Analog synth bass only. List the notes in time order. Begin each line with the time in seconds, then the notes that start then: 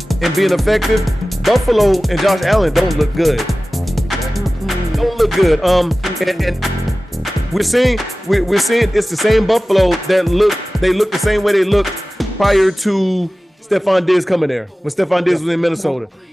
0.59 F1
1.32 D#1
1.56 D#1
1.80 F1
2.52 F1
3.25 D#1
3.49 D#1
3.73 F2
3.87 F1
4.46 F1
5.18 D#1
5.43 D#1
5.67 F1
6.39 F1
7.12 D#1
7.36 D#1
7.60 F1